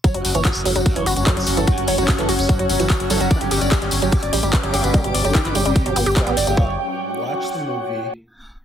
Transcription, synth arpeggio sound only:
X:1
M:4/4
L:1/16
Q:1/4=147
K:Glyd
V:1 name="Synth arpeggio sound" clef=bass
F, F, z E, F z F, F, z E, F z F, F, z E, | F z F, F, z E, F z F, F, z E, F z F, F, | z F, G z G, G, z F, G z G, G, z F, G z | G, G, z F, G z G, G, z F, B, G G, B, z A, |
F,2 z12 z2 |]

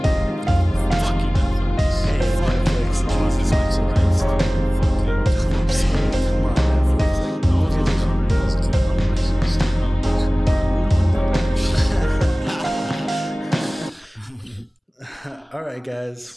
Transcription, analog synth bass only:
X:1
M:4/4
L:1/16
Q:"Swing 16ths" 1/4=69
K:Fm
V:1 name="Analog synth bass" clef=bass
F,,, z F,, F,,,4- F,,, F,,,6 F,,,2- | F,,,2 F,, F,,,4- F,,, F,,,4 F,,,2 C,,2 | F,,, z F,, F,,,4- F,,, F,,,6 F,,,2- | F,,,2 F,, F,,,4- F,,, z8 |]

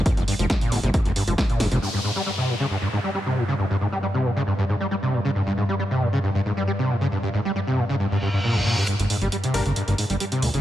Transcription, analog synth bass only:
X:1
M:4/4
L:1/16
Q:1/4=136
K:none
V:1 name="Analog synth bass" clef=bass
z F,,, z F,,, z2 G,,, G,,, z F,,, z F,,, z2 F,,, F,,, | z16 | z16 | z16 |
z16 | z G,,, z G,,, z2 G,,, G,,, z G,,, z G,,, z2 D,, G,,, |]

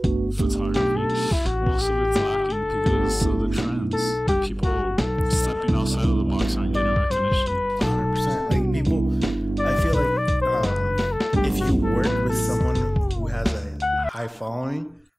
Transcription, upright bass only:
X:1
M:4/4
L:1/16
Q:"Swing 16ths" 1/4=85
K:G
V:1 name="Upright bass" clef=bass
G,,,4 B,,,3 z A,,,4 G,,,4 | G,,,4 B,,,4 G,,,4 B,,,3 z | C,,4 A,,,3 z G,,,4 B,,,3 z | C,,4 G,,,4 B,,,4 F,,,3 z |
G,,,4 A,,,3 z F,,,4 D,,4 |]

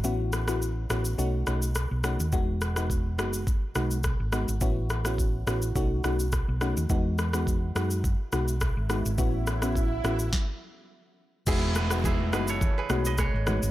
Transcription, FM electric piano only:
X:1
M:4/4
L:1/16
Q:"Swing 16ths" 1/4=105
K:E
V:1 name="FM electric piano"
[B,CEF]3 [B,CEF]3 [B,CEF]2 [A,CDF]2 [A,CDF]2 z2 [A,CDF]2 | [G,B,DF]3 [G,B,DF]3 [G,B,DF]2 z2 [G,B,DF]2 z2 [G,B,DF]2 | [B,CEF]3 [B,CEF]3 [B,CEF]2 [A,CDF]2 [A,CDF]2 z2 [A,CDF]2 | [G,B,DF]3 [G,B,DF]3 [G,B,DF]2 z2 [G,B,DF]2 z2 [G,B,DF]2 |
[B,CEF]3 [B,CEF]3 [B,CEF]2 z8 | [G,B,DF]3 [G,B,DF]3 [G,B,DF]2 z2 [G,B,DF]2 z2 [G,B,DF]2 |]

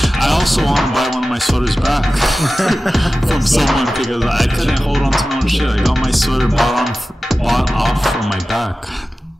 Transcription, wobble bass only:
X:1
M:4/4
L:1/16
Q:"Swing 16ths" 1/4=165
K:Ebm
V:1 name="Wobble bass" clef=bass
E,,,6 G,,,3 z6 z | E,,,6 G,,,3 z6 z | E,,,6 G,,,3 z4 z E,,,2 | E,,,6 G,,,3 z2 B,,,4- B,,, |
E,,,6 G,,,3 z6 z | E,,,6 G,,,3 z6 z |]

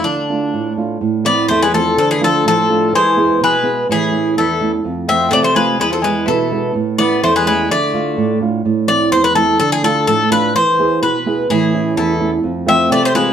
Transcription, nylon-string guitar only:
X:1
M:2/4
L:1/8
Q:1/4=126
K:none
V:1 name="Nylon-string guitar"
D, [A,DF] A,, [A,DF] | A,, [A,CE] E,, [A,CE] | D, [A,DF] A,, [A,DF] | E, [B,E^G] B,, [B,EG] |
A,, [A,^CE] E,, [A,CE] | F,, [A,CF] C, [A,CF] | E,, [^G,B,E] B,, [G,B,E] | A,, [A,^CE] E,, [A,CE] |
D, [A,DF] A,, [A,DF] | A,, [A,CE] E,, [A,CE] | D, [A,DF] A,, [A,DF] | E, [B,E^G] B,, [B,EG] |
A,, [A,^CE] E,, [A,CE] | F,, [A,CF] C, [A,CF] |]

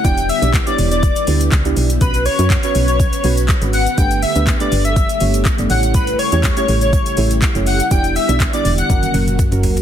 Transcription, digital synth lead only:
X:1
M:4/4
L:1/16
Q:1/4=122
K:Bm
V:1 name="Digital synth lead"
g2 e2 z d z d3 z6 | B2 c2 z c z c3 z4 f z | g2 e2 z d z e3 z4 f z | B2 c2 z c z c3 z4 f z |
g2 e2 z d z f3 z6 |]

